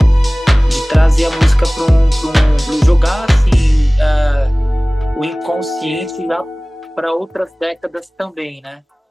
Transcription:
Already playing: ambient pad E4 B4 A5, violin section B4 B5
0.01 kick
0.24 ambient pad A4, open hi-hat
0.48 kick, clap
0.71 ambient pad F#5, open hi-hat
0.95 kick
1.18 open hi-hat
1.32 clap
1.41 kick, clap
1.65 open hi-hat
1.78 open hi-hat
1.88 ambient pad B3, kick
2.09 ambient pad G#4, open hi-hat
2.35 kick, clap
2.59 open hi-hat
2.72 open hi-hat
2.82 kick
3.05 open hi-hat
3.29 kick, clap
3.52 fm bass F#1, ambient pad E4, kick, crash
3.60 ambient pad A4
3.91 ambient pad F#5

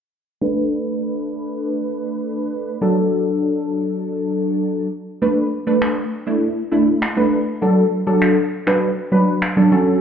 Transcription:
0.41 analog polysynth A3 D4 B4
2.81 analog polysynth F#3 D4 A4
5.22 analog polysynth A3 D4 B4
5.67 analog polysynth A3 D4 B4
5.82 finger snap
6.27 analog polysynth A3 D4 E4
6.72 analog polysynth A3 D4 E4
7.02 finger snap
7.17 analog polysynth A3 D4 B4
7.62 analog polysynth F#3 D4 A4
8.07 analog polysynth F#3 D4 A4
8.22 finger snap
8.67 analog polysynth F#3 D4 B4, finger snap
9.12 analog polysynth F#3 D4 B4
9.42 finger snap
9.57 analog polysynth F#3 D4 A4
9.72 analog polysynth F#3 C#4 A4

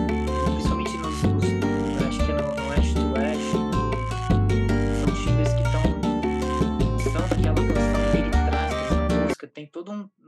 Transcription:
Already playing: upright bass D2, cuban tres A4
0.09 nylon-string guitar D3 A3 C4 F#4, high bongo, long guiro, claves
0.27 cuban tres C5, high bongo, high conga
0.46 nylon-string guitar D3 A3 C4 F#4, cuban tres A4, high bongo, high conga, short guiro
0.65 upright bass D2, cuban tres C4, high conga, short guiro
0.85 muted nylon-string guitar stroke, high bongo, high conga, long guiro, claves
1.04 cuban tres F#4, high bongo, high conga
1.23 upright bass G1, nylon-string guitar D3 A3 C4 F#4, high bongo, low bongo, high conga, short guiro
1.42 nylon-string guitar A3 C4 F#4, cuban tres A#4, high bongo, high conga, short guiro, claves
1.61 nylon-string guitar D3 G3 A#3 D4 G4, cuban tres A#3, high bongo, high conga, long guiro
1.81 high conga
2.00 nylon-string guitar G3 A#3 D4 G4, cuban tres G4, high bongo, high conga, short guiro, claves
2.19 upright bass D2, cuban tres D4, high conga, short guiro
2.38 muted nylon-string guitar stroke, high bongo, high conga, long guiro
2.57 cuban tres A#4, high conga, claves
2.76 upright bass D2, nylon-string guitar G3 A#3 D4 G4, high bongo, low bongo, high conga, short guiro
2.95 nylon-string guitar G3 A#3 D4 G4, cuban tres A4, high conga, short guiro
3.15 nylon-string guitar D3 A3 C4 F#4, high bongo, high conga, long guiro, claves
3.34 cuban tres C5, high bongo, high conga
3.53 nylon-string guitar D3 A3 C4 F#4, cuban tres A4, high bongo, high conga, short guiro
3.72 upright bass A1, cuban tres C4, high conga, short guiro
3.92 muted nylon-string guitar stroke, high bongo, high conga, long guiro, claves
4.11 cuban tres F#4, high bongo, high conga
4.30 upright bass G1, nylon-string guitar D3 A3 C4 F#4, high bongo, low bongo, high conga, short guiro
4.49 nylon-string guitar A3 C4 F#4, cuban tres A#4, high bongo, high conga, short guiro, claves
4.68 nylon-string guitar D3 G3 A#3 D4 G4, cuban tres A#3, high bongo, high conga, long guiro
4.88 high conga
5.07 nylon-string guitar G3 A#3 D4 G4, cuban tres G4, high bongo, high conga, short guiro, claves
5.26 upright bass A#1, cuban tres D4, high conga, short guiro
5.46 muted nylon-string guitar stroke, high bongo, high conga, long guiro
5.65 cuban tres A#4, high conga, claves
5.84 upright bass D2, nylon-string guitar G3 A#3 D4 G4, high bongo, low bongo, high conga, short guiro
6.03 nylon-string guitar G3 A#3 D4 G4, cuban tres A4, high conga, short guiro
6.22 nylon-string guitar D3 A3 C4 F#4, high bongo, high conga, long guiro, claves
6.42 cuban tres C5, high bongo, high conga
6.60 nylon-string guitar D3 A3 C4 F#4, cuban tres A4, high bongo, high conga, short guiro
6.79 upright bass A1, cuban tres C4, high bongo, high conga, short guiro
6.99 muted nylon-string guitar stroke, high conga, long guiro, claves
7.06 high bongo
7.18 cuban tres F#4, low bongo, high conga
7.31 low bongo
7.37 upright bass G1, nylon-string guitar D3 A3 C4 F#4, high conga, short guiro
7.44 low bongo
7.56 nylon-string guitar A3 C4 F#4, cuban tres A#4, low bongo, short guiro, claves
7.70 low bongo
7.75 nylon-string guitar D3 G3 A#3 D4 G4, cuban tres A#3, trumpet A#3, clarinet D5, high bongo, high conga, long guiro
7.94 trumpet A#3, cuban tres D4, clarinet D5, high bongo, high conga
8.13 nylon-string guitar G3 A#3 D4 G4, high bongo, high conga, short guiro, claves
8.32 upright bass D2, cuban tres A#3, trumpet D4, clarinet F#5, high bongo, high conga, short guiro
8.50 trumpet D4, clarinet G5, muted nylon-string guitar stroke, high bongo, high conga, long guiro
8.69 trumpet C4, cuban tres G4, clarinet D#5, high conga, claves
8.90 upright bass D2, nylon-string guitar G3 A#3 D4 G4, trumpet A#3, clarinet D5, high bongo, low bongo, high conga, short guiro
9.09 nylon-string guitar G3 A#3 D4 G4, cuban tres A3, trumpet A#3, clarinet D5, high bongo, high conga, short guiro
9.28 nylon-string guitar D3 A3 C4 F#4, trumpet A3, clarinet C5, high bongo, high conga, long guiro, claves

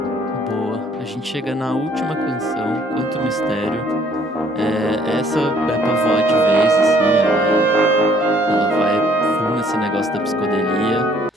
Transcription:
Already playing: bass trombone G2, trombone G3, french horn B3, flugelhorn D4, trumpet G4
0.41 flugelhorn D4
0.68 flugelhorn D#4
0.95 flugelhorn F4
1.17 flugelhorn G4
1.42 bass trombone C2, trombone C4, french horn D#4, trumpet G5
1.66 bass trombone C2, trombone C4, french horn D#4, flugelhorn G4
1.91 bass trombone C2, trombone C4, french horn D#4, flugelhorn F4
2.15 bass trombone C2, trombone C4, french horn D#4
2.40 bass trombone C2, trombone C4, french horn D#4, flugelhorn G4, trumpet F5
2.65 bass trombone C2, trombone C4, french horn D#4, flugelhorn C5
2.90 bass trombone D#2, trombone C4, french horn D#4, trumpet D#5
3.13 bass trombone D#2, trombone C4, french horn D#4
3.38 bass trombone D#2, trombone C4, french horn D#4
3.63 bass trombone D#2, trombone C4, french horn D#4
3.87 bass trombone D#2, trombone C4, french horn D#4
4.11 bass trombone D#2, trombone C4, french horn D#4
4.34 bass trombone D#2, trombone A#3, french horn D#4, trumpet C5
4.58 bass trombone D#2, trombone A#3, french horn D#4, flugelhorn G#4
4.82 bass trombone D#2, trombone A#3, french horn D#4, flugelhorn G4, trumpet A#4
5.06 bass trombone D#2, trombone A#3, french horn D#4
5.31 bass trombone D#2, trombone A#3, french horn D#4, flugelhorn A#4, trumpet D#5
5.55 bass trombone D#2, trombone A#3, french horn D#4, flugelhorn D#5
5.80 bass trombone G1, trombone A#3, french horn D#4, trumpet C5
6.04 bass trombone G1, trombone A#3, french horn D#4
6.28 bass trombone G1, trombone A#3, french horn D#4, trumpet A#4
6.52 bass trombone G1, trombone A#3, french horn D#4
6.77 bass trombone G1, trombone A#3, french horn D#4
7.00 bass trombone G1, trombone A#3, french horn D#4, flugelhorn D5
7.24 bass trombone G#1, trombone G#3, french horn D#4, flugelhorn C5, trumpet F5
7.49 bass trombone G#1, trombone G#3, french horn D#4
7.73 bass trombone G#1, trombone G#3, french horn D#4, trumpet D#5
7.97 bass trombone G#1, trombone G#3, french horn D#4
8.21 bass trombone G#1, trombone G#3, french horn D#4, flugelhorn F5
8.45 bass trombone G#1, trombone G#3, french horn D#4
8.69 bass trombone G1, trombone A#3, french horn D#4, trumpet C5, flugelhorn D#5
8.95 bass trombone G1, trombone A#3, french horn D#4
9.19 bass trombone G1, trombone A#3, french horn D#4, trumpet A#4
9.43 bass trombone G1, trombone A#3, french horn D#4, flugelhorn A#4
9.67 bass trombone G1, trombone A#3, french horn D#4, trumpet G5
9.92 bass trombone G1, trombone A#3, french horn D#4
10.16 bass trombone F1, trombone G#3, french horn C4, trumpet D#5
10.40 flugelhorn G#4
10.65 bass trombone F#1, trombone A3, french horn C4, flugelhorn F#4
11.13 bass trombone G1, trombone G#3, french horn F4, flugelhorn B4, trumpet D5

